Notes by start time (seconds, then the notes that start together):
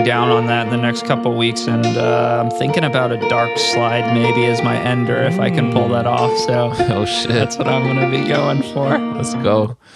Already playing: A#3 A#4
0.00 F4
0.14 G2 A4
0.31 F4
0.39 A#4
0.48 F4
0.66 G2 A#3
0.98 A#3
1.16 G2
1.48 A#3
1.67 G2 D4
1.83 F4
1.99 A4
2.18 G2
2.69 G2 A#4
3.01 F4
3.21 G2 A#4
3.38 F4
3.56 A#4
3.70 G2 F4
3.89 A#4
4.02 A#3
4.08 F4
4.21 G2 A#4
4.41 F4
4.58 G4
4.74 G2 F4
5.05 F4
5.25 G2
5.58 A#3
5.76 G2 F4
6.08 G4
6.18 A4
6.28 G2
6.78 C3 F4
6.97 G4
7.10 A#3 A#4
7.30 C3
7.62 A#3 A#4
7.82 C3 G4
8.01 F4
8.13 A#3 D4
8.32 C3 D#4
8.83 C3 A#3
9.15 A#3
9.34 C3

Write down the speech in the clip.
down on that in the next couple of weeks, and uh, I'm thinking about a dark slide maybe as my ender if I can pull that off. So Oh shit. that's what I'm gonna be going for. Let's go.